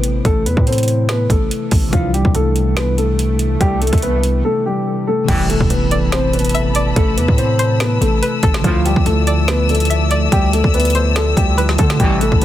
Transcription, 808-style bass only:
0.00 0.21 A1 loud
0.25 0.47 A1 loud
0.46 0.56 E2 loud
0.57 1.27 A2 loud
1.30 1.50 A1 loud
1.72 1.92 A1 loud
1.93 2.24 C2 loud
2.25 2.34 C2 loud
2.35 3.57 C2 loud
3.61 3.91 C2 loud
3.93 4.42 C2 loud
5.28 5.59 A1 loud
5.61 5.70 A1 loud
5.70 6.92 A1 loud
6.96 7.19 A1 loud
7.17 7.28 E2 loud
7.28 7.98 A2 loud
8.01 8.21 A1 loud
8.43 8.63 A1 loud
8.64 8.95 D2 loud
8.96 9.05 D2 loud
9.06 10.28 D2 loud
10.32 10.63 D2 loud
10.64 11.34 D2 loud
11.37 11.77 D2 loud
11.79 11.99 D3 loud
12.00 12.31 A1 loud
12.32 12.41 A1 loud

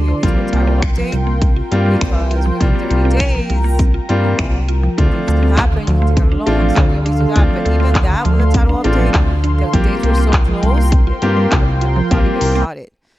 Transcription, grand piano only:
0.23 0.82 G3 medium
0.23 0.82 A#3 medium
0.23 0.82 C4 medium
0.23 0.82 F4 loud
1.71 2.16 G3 medium
1.71 2.16 A#3 medium
1.71 2.16 C4 medium
1.71 2.16 F4 medium
2.60 3.19 G3 medium
2.60 3.19 A#3 medium
2.60 3.20 C4 medium
2.60 3.20 F4 medium
4.09 4.53 G3 medium
4.09 4.53 A#3 medium
4.09 4.53 C4 medium
4.09 4.53 F4 loud
4.98 5.57 A3 medium
4.98 5.57 C4 medium
4.98 5.57 D4 medium
4.98 5.57 F4 loud
6.46 6.91 A3 medium
6.46 6.91 C4 medium
6.46 6.91 D4 medium
6.46 6.91 F4 loud
7.35 7.95 A3 medium
7.35 7.95 C4 medium
7.35 7.95 D4 medium
7.35 7.95 F4 loud
8.84 9.28 A3 medium
8.84 9.29 C4 medium
8.84 9.29 D4 medium
8.84 9.29 F4 loud
9.73 10.32 A#3 medium
9.73 10.32 C4 medium
9.73 10.32 F4 medium
9.73 10.33 G4 loud
11.22 11.66 A#3 medium
11.22 11.66 C4 medium
11.22 11.66 F4 medium
11.22 11.66 G4 loud
12.11 12.68 A#3 medium
12.11 12.68 C4 medium
12.11 12.68 F4 medium
12.11 12.68 G4 medium

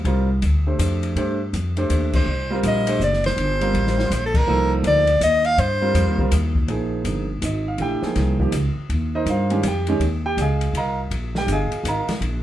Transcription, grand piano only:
0.06 0.27 G3 medium
0.06 0.27 C4 medium
0.06 0.27 F4 medium
0.06 0.27 A#4 medium
0.67 1.14 A3 soft
0.67 1.14 D4 soft
0.67 1.14 G4 soft
0.67 1.14 C5 medium
1.16 1.37 A3 medium
1.16 1.37 D4 medium
1.16 1.38 G4 medium
1.16 1.38 C5 medium
1.77 2.24 A3 medium
1.77 2.25 D4 medium
1.77 2.25 G4 medium
1.77 2.25 C5 medium
2.50 2.85 G3 medium
2.50 2.85 C4 medium
2.50 2.85 F4 medium
2.50 2.86 A#4 medium
2.87 2.99 A3 medium
2.87 3.00 D4 medium
2.87 3.00 G4 medium
2.87 3.00 C5 medium
3.61 3.95 G3 medium
3.61 3.95 C4 medium
3.61 3.96 F4 medium
3.61 3.96 A#4 medium
3.97 4.10 G3 medium
3.97 4.10 C4 medium
3.97 4.10 F4 medium
3.97 4.11 C5 medium
4.48 5.03 F3 medium
4.48 5.04 A#3 medium
4.48 5.04 D#4 medium
4.48 5.04 A4 medium
5.82 6.16 G3 medium
5.82 6.16 C4 medium
5.82 6.16 F4 medium
5.82 6.17 A#4 medium
6.18 6.31 G3 medium
6.18 6.31 C4 medium
6.18 6.31 F4 medium
6.18 6.31 A#4 medium
6.68 7.24 F3 medium
6.68 7.24 A#3 medium
6.68 7.25 D#4 medium
6.68 7.25 G#4 medium
7.45 7.66 D#5 medium
7.68 7.80 F5 medium
7.80 8.00 E3 medium
7.80 8.01 A3 medium
7.80 8.01 D4 medium
7.80 8.01 G4 medium
7.80 8.37 G5 medium
8.02 8.35 F3 medium
8.02 8.35 A#3 medium
8.02 8.35 D#4 soft
8.02 8.36 G#4 medium
8.40 8.52 F3 medium
8.40 8.52 A#3 medium
8.40 8.52 D#4 medium
8.40 8.53 G4 medium
9.15 9.28 D#4 medium
9.15 9.28 A#4 medium
9.15 9.28 C5 medium
9.15 9.27 D#5 medium
9.30 9.63 F4 medium
9.30 9.63 A#4 medium
9.30 9.63 C5 medium
9.30 9.63 F5 medium
9.50 9.62 D#3 medium
9.50 9.62 G#3 medium
9.50 9.63 C#4 medium
9.50 9.63 G4 medium
9.68 9.88 G4 medium
9.68 9.88 G5 medium
9.88 10.00 D#3 medium
9.88 10.00 G#3 medium
9.88 10.00 C#4 medium
9.88 10.01 G4 medium
10.26 10.38 G4 medium
10.26 10.38 G5 medium
10.41 10.74 G#4 medium
10.41 10.74 D#5 medium
10.41 10.74 F5 medium
10.41 10.74 G#5 medium
10.77 10.99 A#4 medium
10.77 10.99 D#5 medium
10.77 10.99 F5 medium
10.77 10.98 A#5 medium
11.38 11.50 G4 medium
11.38 11.49 G5 medium
11.52 11.85 G#4 medium
11.52 11.85 D#5 medium
11.52 11.85 F5 medium
11.52 11.85 G#5 medium
11.88 12.10 A#4 medium
11.88 12.10 D#5 medium
11.88 12.10 F5 medium
11.88 12.09 A#5 medium

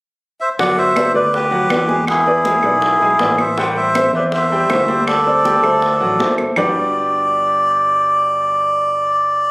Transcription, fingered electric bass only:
0.59 1.11 G1 medium
1.14 1.67 D2 medium
1.71 2.58 E2 medium
2.64 2.99 B1 medium
3.01 3.19 B1 medium
3.20 4.08 A1 medium
4.13 4.66 E2 medium
4.69 5.58 D2 medium
5.63 5.98 D2 medium
6.01 6.19 A1 medium
6.20 6.53 G1 medium
6.57 9.51 G1 medium

